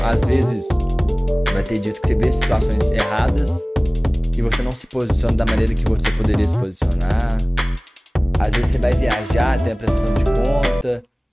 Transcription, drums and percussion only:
0.04 closed hi-hat medium
0.13 kick medium
0.13 closed hi-hat medium
0.23 kick medium
0.23 closed hi-hat medium
0.32 closed hi-hat medium
0.42 closed hi-hat soft
0.70 kick loud
0.70 closed hi-hat medium
0.80 closed hi-hat medium
0.89 closed hi-hat medium
0.99 kick medium
0.99 closed hi-hat medium
1.09 closed hi-hat medium
1.18 closed hi-hat medium
1.28 closed hi-hat medium
1.47 clap loud
1.47 closed hi-hat medium
1.56 closed hi-hat medium
1.66 closed hi-hat medium
1.75 closed hi-hat medium
1.85 closed hi-hat medium
1.94 closed hi-hat soft
2.04 kick loud
2.23 kick loud
2.23 closed hi-hat medium
2.33 closed hi-hat medium
2.42 clap loud
2.42 closed hi-hat medium
2.52 kick medium
2.52 closed hi-hat medium
2.61 closed hi-hat medium
2.71 closed hi-hat medium
2.81 kick medium
2.81 open hi-hat medium
3.00 clap loud
3.00 closed hi-hat medium
3.09 closed hi-hat medium
3.19 kick medium
3.19 closed hi-hat medium
3.28 kick medium
3.28 closed hi-hat medium
3.38 closed hi-hat medium
3.47 closed hi-hat soft
3.76 kick loud
3.76 closed hi-hat medium
3.86 closed hi-hat medium
3.95 closed hi-hat medium
4.05 kick medium
4.05 closed hi-hat medium
4.14 closed hi-hat medium
4.24 closed hi-hat medium
4.33 closed hi-hat medium
4.52 clap loud
4.52 closed hi-hat medium
4.62 closed hi-hat medium
4.71 closed hi-hat medium
4.81 closed hi-hat medium
4.91 closed hi-hat medium
5.00 closed hi-hat soft
5.10 kick loud
5.29 kick loud
5.29 closed hi-hat loud
5.38 closed hi-hat medium
5.48 clap loud
5.48 closed hi-hat medium
5.58 kick medium
5.58 closed hi-hat medium
5.67 closed hi-hat medium
5.77 closed hi-hat medium
5.86 kick medium
5.86 closed hi-hat medium
6.05 clap loud
6.05 closed hi-hat medium
6.15 closed hi-hat medium
6.24 kick medium
6.24 closed hi-hat medium
6.34 kick medium
6.34 closed hi-hat medium
6.44 closed hi-hat medium
6.53 closed hi-hat soft
6.82 kick loud
6.82 closed hi-hat medium
6.91 closed hi-hat medium
7.01 closed hi-hat medium
7.10 kick medium
7.10 closed hi-hat medium
7.20 closed hi-hat medium
7.30 closed hi-hat medium
7.39 closed hi-hat medium
7.58 clap loud
7.58 closed hi-hat medium
7.68 closed hi-hat medium
7.77 closed hi-hat medium
7.87 closed hi-hat medium
7.96 closed hi-hat medium
8.06 closed hi-hat soft
8.15 kick loud
8.35 kick medium
8.35 closed hi-hat loud
8.44 closed hi-hat medium
8.54 clap loud
8.54 closed hi-hat medium
8.63 kick medium
8.63 closed hi-hat medium
8.73 closed hi-hat medium
8.82 closed hi-hat medium
8.92 kick medium
8.92 open hi-hat medium
9.11 clap loud
9.11 closed hi-hat medium
9.21 closed hi-hat medium
9.30 kick medium
9.30 closed hi-hat medium
9.40 kick medium
9.40 closed hi-hat medium
9.49 closed hi-hat medium
9.59 closed hi-hat soft
9.87 kick loud
9.87 closed hi-hat loud
9.97 closed hi-hat medium
10.07 closed hi-hat medium
10.16 kick loud
10.16 closed hi-hat medium
10.26 closed hi-hat medium
10.35 closed hi-hat medium
10.45 closed hi-hat medium
10.64 clap loud
10.64 closed hi-hat medium
10.74 closed hi-hat medium

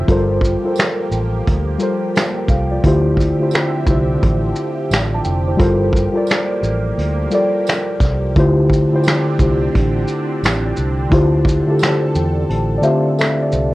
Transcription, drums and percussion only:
0.08 kick loud
0.08 closed hi-hat medium
0.41 kick medium
0.41 shaker soft
0.76 snare loud
0.76 closed hi-hat medium
0.76 tambourine medium
0.80 finger snap medium
1.12 shaker soft
1.47 kick medium
1.47 closed hi-hat medium
1.80 shaker soft
2.15 finger snap medium
2.15 snare loud
2.15 closed hi-hat medium
2.15 tambourine medium
2.48 kick loud
2.48 shaker soft
2.84 kick loud
2.84 closed hi-hat medium
3.17 kick medium
3.17 closed hi-hat medium
3.17 shaker soft
3.51 snare loud
3.51 closed hi-hat medium
3.51 tambourine medium
3.56 finger snap medium
3.87 kick loud
3.87 shaker soft
4.23 kick loud
4.23 closed hi-hat medium
4.56 shaker medium
4.91 finger snap medium
4.91 snare loud
4.91 closed hi-hat medium
4.91 tambourine medium
5.25 shaker soft
5.60 kick loud
5.60 closed hi-hat medium
5.93 kick medium
5.93 shaker medium
6.27 snare loud
6.27 closed hi-hat medium
6.27 tambourine medium
6.32 finger snap medium
6.64 shaker soft
6.99 closed hi-hat medium
7.32 closed hi-hat medium
7.32 shaker medium
7.67 finger snap medium
7.67 snare loud
7.67 closed hi-hat medium
7.67 tambourine medium
8.00 kick loud
8.00 snare soft
8.00 shaker soft
8.36 kick loud
8.36 closed hi-hat medium
8.69 kick medium
8.69 closed hi-hat medium
8.69 shaker medium
9.03 snare loud
9.03 closed hi-hat medium
9.03 tambourine medium
9.07 finger snap medium
9.39 kick loud
9.39 shaker medium
9.75 kick medium
9.75 closed hi-hat medium
10.07 closed hi-hat soft
10.07 shaker soft
10.43 finger snap medium
10.43 snare loud
10.43 closed hi-hat medium
10.43 tambourine medium
10.77 shaker soft
11.12 kick loud
11.12 closed hi-hat medium
11.45 kick medium
11.45 closed hi-hat medium
11.45 shaker medium
11.79 snare loud
11.79 closed hi-hat medium
11.79 tambourine medium
11.83 finger snap loud
12.15 shaker soft
12.50 closed hi-hat medium
12.83 shaker soft
13.19 finger snap medium
13.19 snare loud
13.19 closed hi-hat medium
13.19 tambourine medium
13.52 shaker soft

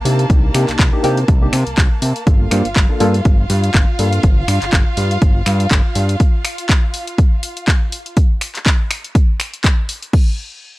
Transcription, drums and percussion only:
0.05 open hi-hat loud
0.19 closed hi-hat medium
0.30 kick loud
0.30 closed hi-hat medium
0.54 finger snap medium
0.54 open hi-hat loud
0.68 clap soft
0.68 closed hi-hat soft
0.79 kick loud
0.79 clap loud
0.79 closed hi-hat medium
1.04 open hi-hat medium
1.17 closed hi-hat medium
1.28 kick loud
1.28 closed hi-hat medium
1.53 finger snap medium
1.53 open hi-hat loud
1.67 closed hi-hat soft
1.78 kick loud
1.78 clap loud
1.78 closed hi-hat medium
2.02 open hi-hat loud
2.16 closed hi-hat medium
2.27 kick loud
2.27 closed hi-hat medium
2.51 finger snap medium
2.51 open hi-hat loud
2.65 closed hi-hat medium
2.76 kick loud
2.76 clap loud
2.76 closed hi-hat medium
3.00 open hi-hat medium
3.14 closed hi-hat medium
3.25 kick loud
3.25 closed hi-hat medium
3.50 open hi-hat loud
3.64 closed hi-hat medium
3.74 kick loud
3.74 clap loud
3.74 closed hi-hat medium
3.99 open hi-hat medium
4.13 closed hi-hat medium
4.23 kick loud
4.23 closed hi-hat medium
4.48 finger snap medium
4.48 open hi-hat loud
4.62 clap soft
4.62 closed hi-hat medium
4.73 kick medium
4.73 clap loud
4.73 closed hi-hat medium
4.97 open hi-hat medium
5.11 closed hi-hat medium
5.22 kick loud
5.22 closed hi-hat medium
5.46 finger snap medium
5.46 open hi-hat loud
5.60 closed hi-hat soft
5.71 kick loud
5.71 clap loud
5.71 closed hi-hat medium
5.95 open hi-hat medium
6.09 closed hi-hat medium
6.20 kick loud
6.20 closed hi-hat medium
6.45 finger snap medium
6.45 open hi-hat loud
6.58 closed hi-hat medium
6.69 kick loud
6.69 clap loud
6.69 closed hi-hat medium
6.94 open hi-hat medium
7.07 closed hi-hat medium
7.18 kick loud
7.18 closed hi-hat medium
7.43 open hi-hat loud
7.57 closed hi-hat medium
7.68 kick loud
7.68 clap loud
7.68 closed hi-hat medium
7.92 open hi-hat medium
8.06 closed hi-hat medium
8.17 kick loud
8.17 closed hi-hat medium
8.41 finger snap medium
8.41 open hi-hat loud
8.55 clap soft
8.55 closed hi-hat medium
8.66 kick loud
8.66 clap loud
8.66 closed hi-hat medium
8.91 finger snap medium
8.91 open hi-hat medium
9.04 closed hi-hat medium
9.15 kick loud
9.15 closed hi-hat medium
9.40 finger snap medium
9.40 open hi-hat loud
9.54 closed hi-hat medium
9.64 kick loud
9.64 clap loud
9.64 closed hi-hat medium
9.89 open hi-hat medium
10.03 closed hi-hat medium
10.13 kick loud
10.13 crash medium

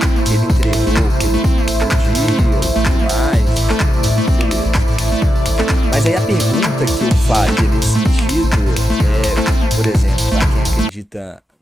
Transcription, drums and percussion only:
0.02 kick loud
0.02 clap loud
0.02 tambourine medium
0.16 tambourine soft
0.26 open hi-hat medium
0.26 tambourine medium
0.39 tambourine soft
0.50 kick loud
0.50 tambourine medium
0.62 finger snap medium
0.62 tambourine soft
0.73 finger snap medium
0.73 open hi-hat loud
0.73 tambourine medium
0.87 tambourine soft
0.96 kick loud
0.96 clap loud
0.96 tambourine medium
1.10 tambourine soft
1.20 finger snap medium
1.20 open hi-hat loud
1.20 tambourine medium
1.34 tambourine soft
1.44 kick loud
1.44 tambourine medium
1.58 tambourine soft
1.68 finger snap medium
1.68 open hi-hat loud
1.68 tambourine medium
1.81 clap soft
1.81 tambourine soft
1.91 kick loud
1.91 clap loud
1.91 tambourine soft
2.04 tambourine soft
2.15 open hi-hat medium
2.15 tambourine medium
2.28 finger snap medium
2.28 tambourine soft
2.39 kick loud
2.39 tambourine medium
2.52 tambourine soft
2.62 open hi-hat loud
2.62 tambourine loud
2.75 tambourine soft
2.86 kick loud
2.86 clap loud
2.86 tambourine soft
2.99 tambourine soft
3.09 open hi-hat medium
3.09 tambourine medium
3.23 tambourine soft
3.33 kick loud
3.33 tambourine medium
3.47 tambourine soft
3.56 open hi-hat loud
3.56 tambourine medium
3.70 clap soft
3.70 tambourine soft
3.80 kick loud
3.80 clap loud
3.80 tambourine soft
3.93 tambourine soft
4.03 open hi-hat medium
4.03 tambourine medium
4.18 tambourine soft
4.28 kick loud
4.28 tambourine medium
4.41 finger snap medium
4.41 tambourine soft
4.51 finger snap medium
4.51 open hi-hat loud
4.51 tambourine medium
4.65 tambourine soft
4.74 kick loud
4.74 clap loud
4.74 tambourine soft
4.88 tambourine soft
4.98 finger snap medium
4.98 open hi-hat medium
4.98 tambourine medium
5.12 tambourine soft
5.22 kick loud
5.22 tambourine soft
5.35 tambourine soft
5.46 finger snap medium
5.46 open hi-hat loud
5.46 tambourine medium
5.59 clap soft
5.59 tambourine soft
5.69 kick loud
5.69 clap loud
5.69 tambourine medium
5.83 tambourine soft
5.92 open hi-hat medium
5.92 tambourine medium
6.06 finger snap medium
6.06 tambourine soft
6.16 tambourine medium
6.30 tambourine soft
6.40 open hi-hat loud
6.40 tambourine medium
6.53 tambourine soft
6.63 clap loud
6.63 tambourine medium
6.78 tambourine soft
6.87 open hi-hat medium
6.87 tambourine medium
7.00 tambourine soft
7.11 kick loud
7.11 tambourine medium
7.11 crash medium
7.24 tambourine soft
7.35 open hi-hat loud
7.35 tambourine medium
7.48 clap soft
7.48 tambourine soft
7.58 kick loud
7.58 clap loud
7.58 tambourine medium
7.72 tambourine soft
7.82 open hi-hat medium
7.82 tambourine medium
7.95 tambourine soft
8.05 kick loud
8.05 tambourine soft
8.19 finger snap medium
8.19 tambourine soft
8.29 finger snap medium
8.29 open hi-hat loud
8.29 tambourine medium
8.43 tambourine soft
8.52 kick loud
8.52 clap loud
8.52 tambourine medium
8.66 tambourine soft
8.76 finger snap medium
8.76 open hi-hat medium
8.76 tambourine loud
8.89 tambourine soft
9.00 kick loud
9.00 tambourine medium
9.14 tambourine soft
9.24 finger snap medium
9.24 open hi-hat loud
9.24 tambourine medium
9.37 clap soft
9.37 tambourine soft
9.47 kick loud
9.47 clap loud
9.47 tambourine medium
9.61 tambourine soft
9.71 open hi-hat loud
9.71 tambourine medium
9.84 finger snap medium
9.84 tambourine soft
9.95 kick loud
9.95 tambourine medium
10.08 tambourine soft
10.18 open hi-hat loud
10.18 tambourine loud
10.31 tambourine soft
10.41 kick loud
10.41 clap loud
10.41 tambourine medium
10.55 tambourine soft
10.65 open hi-hat loud
10.65 tambourine medium
10.79 tambourine soft

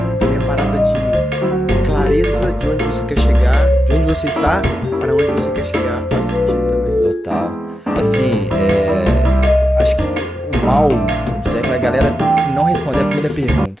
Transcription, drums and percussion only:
0.02 high bongo soft
0.02 high conga soft
0.21 high bongo medium
0.21 low bongo medium
0.21 high conga medium
0.21 high timbale medium
0.21 low timbale medium
0.39 high conga medium
0.39 high timbale medium
0.58 high bongo medium
0.58 high conga soft
0.58 high timbale medium
0.58 claves medium
0.76 high bongo soft
0.76 high conga soft
0.95 high bongo medium
0.95 high conga medium
0.95 high timbale medium
0.95 low timbale medium
1.13 high bongo soft
1.13 high timbale medium
1.32 high bongo medium
1.32 high conga soft
1.32 high timbale medium
1.32 claves medium
1.50 high bongo soft
1.50 high conga soft
1.69 high bongo medium
1.69 low bongo medium
1.69 high conga medium
1.69 high timbale medium
1.69 low timbale medium
1.69 claves medium
1.87 high conga medium
2.06 high bongo medium
2.06 high conga soft
2.24 high bongo soft
2.24 high conga soft
2.24 high timbale medium
2.24 claves medium
2.42 high bongo medium
2.42 high conga medium
2.42 low timbale medium
2.61 high bongo soft
2.61 high conga soft
2.61 high timbale medium
2.79 high bongo medium
2.79 high conga soft
2.79 high timbale medium
2.79 claves medium
2.98 high bongo soft
2.98 high conga soft
3.16 high bongo medium
3.16 low bongo medium
3.16 high conga medium
3.16 high timbale medium
3.16 low timbale medium
3.35 high conga medium
3.35 high timbale medium
3.53 high bongo medium
3.53 high conga soft
3.53 high timbale medium
3.53 claves medium
3.72 high bongo soft
3.72 high conga soft
3.90 high bongo medium
3.90 high conga medium
3.90 high timbale medium
3.90 low timbale medium
4.09 high bongo soft
4.09 high timbale medium
4.27 high bongo medium
4.27 high conga soft
4.27 high timbale medium
4.27 claves medium
4.45 high bongo soft
4.45 high conga soft
4.64 high bongo medium
4.64 low bongo medium
4.64 high conga medium
4.64 high timbale medium
4.64 low timbale medium
4.64 claves medium
4.82 high conga medium
5.01 high bongo medium
5.01 high conga soft
5.19 high bongo soft
5.19 high conga soft
5.19 high timbale loud
5.19 claves medium
5.37 high bongo medium
5.37 high conga medium
5.37 low timbale medium
5.56 high bongo soft
5.56 high conga soft
5.56 high timbale medium
5.74 high bongo medium
5.74 high conga soft
5.74 high timbale medium
5.74 claves medium
5.93 high bongo soft
5.93 high conga soft
6.11 high bongo medium
6.11 low bongo medium
6.11 high conga medium
6.11 high timbale medium
6.11 low timbale medium
6.29 high timbale medium
7.96 high bongo medium
7.96 high conga soft
8.14 high bongo soft
8.14 high conga soft
8.14 high timbale medium
8.14 claves medium
8.32 high bongo medium
8.32 high conga medium
8.32 low timbale medium
8.51 high bongo soft
8.51 high conga soft
8.51 high timbale medium
8.69 high bongo medium
8.69 high conga soft
8.69 low conga medium
8.69 high timbale medium
8.69 claves medium
8.88 high bongo soft
8.88 high conga soft
9.06 high bongo medium
9.06 low bongo medium
9.06 high conga medium
9.06 high timbale medium
9.06 low timbale medium
9.25 high conga medium
9.25 high timbale medium
9.43 high bongo medium
9.43 high conga soft
9.43 high timbale medium
9.43 claves medium
9.62 high bongo soft
9.62 high conga soft
9.80 high bongo medium
9.80 high conga medium
9.80 high timbale medium
9.80 low timbale medium
9.98 high bongo soft
9.98 high timbale medium
10.16 high bongo medium
10.16 high conga soft
10.16 high timbale loud
10.16 claves medium
10.35 high bongo soft
10.35 high conga soft
10.53 high bongo medium
10.53 low bongo medium
10.53 high conga medium
10.53 high timbale medium
10.53 low timbale medium
10.53 claves medium
10.72 high conga medium
10.90 high bongo medium
10.90 high conga soft
11.08 high bongo soft
11.08 high conga soft
11.08 high timbale loud
11.08 claves medium
11.27 high bongo medium
11.27 high conga medium
11.27 low timbale medium
11.45 high bongo soft
11.45 high conga soft
11.45 high timbale medium
11.63 high bongo medium
11.63 high conga soft
11.63 low conga medium
11.63 high timbale medium
11.63 claves medium
11.82 high bongo soft
11.82 high conga soft
12.00 high bongo medium
12.00 low bongo medium
12.00 high conga medium
12.00 high timbale medium
12.00 low timbale medium
12.19 high conga medium
12.19 high timbale medium
12.37 high bongo medium
12.37 high conga soft
12.37 high timbale medium
12.37 claves medium
12.56 high bongo soft
12.56 high conga soft
12.74 high bongo medium
12.74 high conga medium
12.74 high timbale medium
12.74 low timbale medium
12.93 high bongo medium
12.93 high timbale medium
13.11 high conga soft
13.11 high timbale medium
13.11 claves medium
13.18 high bongo medium
13.30 high bongo medium
13.30 high conga soft
13.42 low bongo medium
13.48 high conga medium
13.48 high timbale loud
13.48 low timbale medium
13.48 claves medium

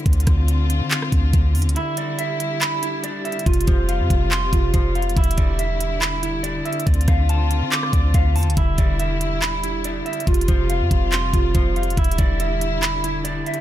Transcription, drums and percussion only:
0.06 kick loud
0.06 closed hi-hat medium
0.13 closed hi-hat medium
0.20 closed hi-hat medium
0.27 kick loud
0.27 cross-stick medium
0.27 closed hi-hat medium
0.48 closed hi-hat medium
0.70 closed hi-hat medium
0.91 clap loud
0.91 closed hi-hat medium
1.02 cross-stick medium
1.12 kick loud
1.12 closed hi-hat medium
1.33 kick medium
1.33 closed hi-hat medium
1.55 closed hi-hat soft
1.55 open hi-hat medium
1.62 closed hi-hat medium
1.69 closed hi-hat medium
1.76 closed hi-hat medium
1.97 closed hi-hat medium
2.19 closed hi-hat medium
2.40 closed hi-hat medium
2.61 clap loud
2.61 closed hi-hat medium
2.83 closed hi-hat medium
3.04 closed hi-hat medium
3.25 closed hi-hat soft
3.32 closed hi-hat medium
3.39 closed hi-hat medium
3.46 kick loud
3.46 closed hi-hat medium
3.53 closed hi-hat medium
3.61 closed hi-hat medium
3.67 kick loud
3.67 closed hi-hat medium
3.89 closed hi-hat medium
4.10 kick loud
4.10 closed hi-hat medium
4.31 clap loud
4.31 closed hi-hat medium
4.53 kick loud
4.53 closed hi-hat medium
4.74 kick medium
4.74 closed hi-hat medium
4.95 closed hi-hat soft
5.02 closed hi-hat medium
5.09 closed hi-hat medium
5.17 kick loud
5.17 closed hi-hat medium
5.24 closed hi-hat medium
5.31 closed hi-hat medium
5.38 kick loud
5.38 closed hi-hat medium
5.59 closed hi-hat medium
5.80 closed hi-hat medium
6.02 clap loud
6.02 closed hi-hat medium
6.23 closed hi-hat medium
6.44 closed hi-hat medium
6.65 closed hi-hat soft
6.73 closed hi-hat medium
6.80 closed hi-hat medium
6.87 kick loud
6.87 closed hi-hat medium
6.94 closed hi-hat medium
7.01 closed hi-hat medium
7.08 kick loud
7.08 cross-stick medium
7.08 closed hi-hat medium
7.29 closed hi-hat medium
7.51 closed hi-hat medium
7.72 clap loud
7.72 closed hi-hat medium
7.83 cross-stick medium
7.93 kick loud
7.93 closed hi-hat medium
8.14 kick medium
8.14 closed hi-hat medium
8.36 closed hi-hat soft
8.36 open hi-hat medium
8.43 closed hi-hat medium
8.50 closed hi-hat medium
8.57 kick loud
8.57 closed hi-hat medium
8.78 kick loud
8.78 closed hi-hat medium
8.99 closed hi-hat medium
9.21 closed hi-hat medium
9.42 clap loud
9.42 closed hi-hat medium
9.64 closed hi-hat medium
9.84 closed hi-hat medium
10.06 closed hi-hat soft
10.13 closed hi-hat medium
10.20 closed hi-hat medium
10.27 kick loud
10.27 closed hi-hat medium
10.34 closed hi-hat medium
10.41 closed hi-hat medium
10.48 kick loud
10.48 closed hi-hat medium
10.70 closed hi-hat medium
10.91 kick loud
10.91 closed hi-hat medium
11.12 clap loud
11.12 closed hi-hat medium
11.34 kick loud
11.34 closed hi-hat medium
11.55 kick medium
11.55 closed hi-hat medium
11.76 closed hi-hat soft
11.83 closed hi-hat medium
11.90 closed hi-hat medium
11.97 kick loud
11.97 closed hi-hat medium
12.04 closed hi-hat medium
12.11 closed hi-hat medium
12.18 kick loud
12.18 closed hi-hat medium
12.40 closed hi-hat medium
12.61 closed hi-hat medium
12.83 clap loud
12.83 closed hi-hat medium
13.04 closed hi-hat medium
13.25 closed hi-hat medium
13.46 closed hi-hat soft
13.54 closed hi-hat medium

